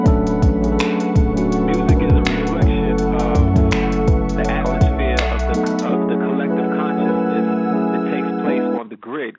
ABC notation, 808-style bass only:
X:1
M:4/4
L:1/8
Q:"Swing 16ths" 1/4=82
K:F#m
V:1 name="808-style bass" clef=bass
D,,, A,,, z D,,,2 D,,,2 F,,,- | F,,, F,, F,,, F,,,2 B,,,2 z | z8 |]